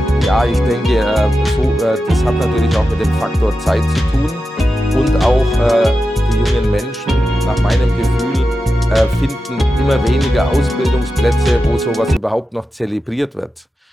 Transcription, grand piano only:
0.00 0.49 F#3 medium
0.00 0.49 G#3 medium
0.00 0.50 B3 medium
0.00 0.50 C#4 medium
0.00 0.50 G#4 medium
0.51 2.05 F#3 medium
0.51 2.05 G#3 medium
0.51 2.05 B3 medium
0.51 2.06 C#4 medium
0.51 2.06 G#4 medium
2.07 2.99 D#3 medium
2.07 2.99 F#3 medium
2.07 3.00 A#3 medium
2.07 3.00 C#4 medium
2.07 3.00 F#4 medium
3.02 4.55 D#3 medium
3.02 4.56 F#3 medium
3.02 4.56 A#3 medium
3.02 4.56 C#4 medium
3.02 4.57 F#4 medium
4.57 5.48 G#3 medium
4.57 5.49 B3 medium
4.57 5.49 D#4 medium
4.57 5.49 F#4 medium
4.57 5.50 B4 medium
5.51 7.05 G#3 medium
5.51 7.05 B3 medium
5.51 7.06 D#4 medium
5.51 7.06 F#4 medium
5.51 7.06 B4 medium
7.07 7.99 F#3 medium
7.07 7.99 A#3 medium
7.07 7.99 C#4 medium
7.07 8.00 F4 medium
7.07 8.00 A#4 loud
8.01 9.55 F#3 medium
8.01 9.55 A#3 medium
8.01 9.56 C#4 medium
8.01 9.56 F4 medium
8.01 9.57 A#4 medium
9.58 10.49 F#3 medium
9.58 10.49 G#3 medium
9.58 10.50 B3 medium
9.58 10.50 C#4 medium
9.58 10.50 G#4 loud
10.51 12.05 F#3 medium
10.51 12.05 G#3 medium
10.51 12.05 B3 medium
10.51 12.06 C#4 medium
10.51 12.06 G#4 medium
12.08 12.17 D#3 medium
12.08 12.17 F#3 medium
12.08 12.17 A#3 medium
12.08 12.17 C#4 medium
12.08 12.17 F#4 medium

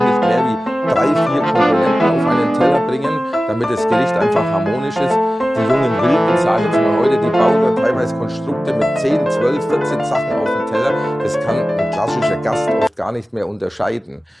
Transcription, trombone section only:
0.00 0.34 G#3 medium
0.00 0.34 B3 loud
0.83 0.89 E3 medium
0.83 0.90 A3 medium
0.98 1.11 E3 medium
0.98 1.11 G#3 loud
1.13 1.26 E3 medium
1.13 1.27 A3 loud
1.27 1.40 C3 medium
1.27 1.40 E3 medium
1.42 1.48 D3 medium
1.42 1.48 F3 loud
1.56 1.70 B3 loud
1.56 1.70 D4 loud
1.71 2.00 A3 medium
1.71 2.00 C4 loud
2.00 2.07 G#3 medium
2.00 2.07 B3 loud
2.14 2.70 B3 medium
2.14 2.70 D4 loud
5.55 5.70 E3 medium
5.55 5.69 A3 loud
5.70 5.85 E3 medium
5.70 5.85 G#3 loud
5.85 5.99 E3 medium
5.85 6.00 A3 loud
6.00 6.42 A2 medium
6.00 6.41 E3 loud
6.60 7.15 E3 medium
6.60 7.15 G#3 medium
7.20 7.33 E3 medium
7.20 7.33 G#3 medium
7.34 7.75 F3 medium
7.34 7.75 A3 loud

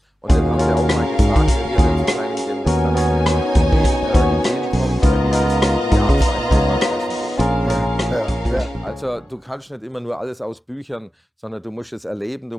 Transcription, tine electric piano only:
0.28 0.56 C#4 medium
0.28 0.57 F4 medium
0.28 0.58 F#4 medium
0.28 0.58 G#4 medium
0.57 1.68 C#4 medium
0.57 1.68 F4 medium
0.57 1.69 F#4 medium
0.57 1.70 A#4 medium
1.76 2.59 C#4 medium
1.76 2.59 F4 medium
1.76 2.60 F#4 medium
1.76 2.60 G#4 medium
2.65 2.93 B3 medium
2.65 2.93 C#4 medium
2.65 2.94 F#4 medium
2.65 2.95 A#4 medium
2.94 4.05 B3 medium
2.94 4.05 C#4 medium
2.94 4.06 F#4 medium
2.94 4.06 C#5 medium
4.13 4.96 B3 medium
4.13 4.96 C#4 medium
4.13 4.97 F#4 medium
4.13 4.97 C#5 medium
5.02 5.30 B3 medium
5.02 5.30 D#4 medium
5.02 5.31 F4 medium
5.02 5.31 A#4 medium
5.31 6.41 B3 medium
5.31 6.42 D#4 medium
5.31 6.42 F4 medium
5.31 6.43 A#4 medium
6.48 7.32 B3 medium
6.48 7.32 D#4 medium
6.48 7.33 F4 medium
6.48 7.33 C#5 medium
7.37 7.66 C#4 medium
7.37 7.66 F4 medium
7.37 7.67 G#4 medium
7.37 7.67 A#4 medium
7.67 8.77 C#4 medium
7.67 8.78 F4 medium
7.67 8.78 G#4 medium
7.67 8.79 A#4 medium
8.86 9.16 C#4 medium
8.86 9.17 F4 medium
8.86 9.16 G#4 medium
8.86 9.18 C#5 medium
9.15 9.71 D4 medium
9.15 9.71 F#4 medium
9.15 9.72 G#4 medium
9.15 9.72 C#5 medium

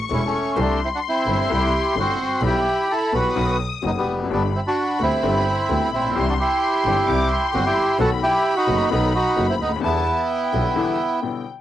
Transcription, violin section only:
0.00 0.52 C#6 medium
0.57 2.42 C6 medium
2.41 3.35 B5 medium
3.35 4.05 D#6 medium
4.27 6.10 B5 medium
6.15 7.07 C6 medium
7.06 7.29 D6 medium
7.30 7.99 C6 medium
7.99 9.84 B5 loud
9.83 10.27 A5 medium
10.30 11.47 G5 medium

